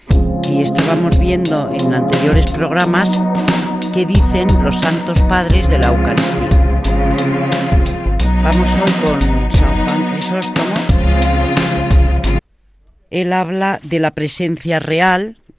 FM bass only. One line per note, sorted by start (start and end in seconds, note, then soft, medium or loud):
5.50 6.06 C#2 loud
6.38 6.43 C2 soft
6.51 6.79 C2 loud
6.85 7.13 G#1 loud
8.06 8.17 G#1 loud
8.20 8.76 B1 loud
9.07 9.13 G#1 soft
9.21 9.49 G#1 loud
9.54 9.82 F#1 loud
10.89 11.45 C#2 loud
11.77 11.82 C2 soft
11.91 12.19 C2 loud
12.24 12.39 G#1 medium